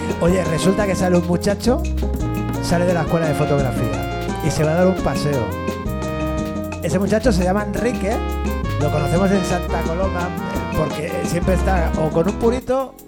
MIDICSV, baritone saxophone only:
0, 0, Header, 1, 2, 480
1, 0, Start_track
1, 0, Key_signature, -4, "minor"
1, 0, Tempo, 348230
1, 1580, Time_signature, 4, 2, 24, 8
1, 17351, End_track
2, 0, Start_track
2, 0, Title_t, "Baritone saxophone"
2, 0, Program_c, 0, 67
2, 0, Note_on_c, 0, 46, 75
2, 381, Note_on_c, 0, 48, 74
2, 402, Note_off_c, 0, 46, 0
2, 1822, Note_off_c, 0, 48, 0
2, 3025, Note_on_c, 0, 44, 62
2, 3513, Note_on_c, 0, 46, 64
2, 3534, Note_off_c, 0, 44, 0
2, 3971, Note_off_c, 0, 46, 0
2, 3980, Note_on_c, 0, 49, 76
2, 4213, Note_on_c, 0, 51, 74
2, 4234, Note_off_c, 0, 49, 0
2, 4446, Note_off_c, 0, 51, 0
2, 4454, Note_on_c, 0, 53, 80
2, 5193, Note_on_c, 0, 51, 79
2, 5214, Note_off_c, 0, 53, 0
2, 5430, Note_on_c, 0, 53, 83
2, 5451, Note_off_c, 0, 51, 0
2, 5894, Note_off_c, 0, 53, 0
2, 5903, Note_on_c, 0, 55, 88
2, 6260, Note_off_c, 0, 55, 0
2, 6281, Note_on_c, 0, 51, 53
2, 6369, Note_on_c, 0, 53, 78
2, 6390, Note_off_c, 0, 51, 0
2, 6858, Note_on_c, 0, 49, 69
2, 6879, Note_off_c, 0, 53, 0
2, 7335, Note_off_c, 0, 49, 0
2, 7344, Note_on_c, 0, 46, 68
2, 7584, Note_on_c, 0, 48, 73
2, 7605, Note_off_c, 0, 46, 0
2, 8057, Note_off_c, 0, 48, 0
2, 8065, Note_on_c, 0, 51, 87
2, 9449, Note_off_c, 0, 51, 0
2, 10709, Note_on_c, 0, 43, 67
2, 11152, Note_off_c, 0, 43, 0
2, 11179, Note_on_c, 0, 44, 79
2, 11626, Note_off_c, 0, 44, 0
2, 11652, Note_on_c, 0, 48, 73
2, 11880, Note_off_c, 0, 48, 0
2, 11909, Note_on_c, 0, 49, 82
2, 12138, Note_on_c, 0, 53, 86
2, 12159, Note_off_c, 0, 49, 0
2, 12855, Note_off_c, 0, 53, 0
2, 12863, Note_on_c, 0, 51, 89
2, 13308, Note_off_c, 0, 51, 0
2, 13342, Note_on_c, 0, 46, 82
2, 13788, Note_off_c, 0, 46, 0
2, 13819, Note_on_c, 0, 48, 88
2, 14065, Note_on_c, 0, 43, 76
2, 14085, Note_off_c, 0, 48, 0
2, 14312, Note_on_c, 0, 46, 88
2, 14333, Note_off_c, 0, 43, 0
2, 14779, Note_off_c, 0, 46, 0
2, 14787, Note_on_c, 0, 48, 83
2, 15006, Note_off_c, 0, 48, 0
2, 15017, Note_on_c, 0, 44, 80
2, 15126, Note_off_c, 0, 44, 0
2, 15262, Note_on_c, 0, 43, 78
2, 15735, Note_on_c, 0, 41, 82
2, 15756, Note_off_c, 0, 43, 0
2, 16208, Note_on_c, 0, 39, 76
2, 16229, Note_off_c, 0, 41, 0
2, 16693, Note_off_c, 0, 39, 0
2, 16699, Note_on_c, 0, 40, 77
2, 17351, Note_off_c, 0, 40, 0
2, 17351, End_track
0, 0, End_of_file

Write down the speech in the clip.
Oye, resulta que sale un muchacho, sale de la escuela de fotografía y se va a dar un paseo. Ese muchacho se llama Enrique, lo conocemos en Santa Coloma eh, porque siempre está o con un purito